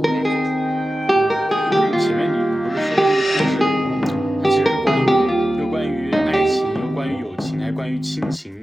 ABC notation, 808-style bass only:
X:1
M:4/4
L:1/16
Q:1/4=143
K:Cm
V:1 name="808-style bass" clef=bass
z16 | z16 | C,,4 C, C,, G,,6 E,,2 C,2 | E,,8- E,,2 E,,3 F,, z2 |
A,,,3 A,, z2 A,,,8 A,,,2 |]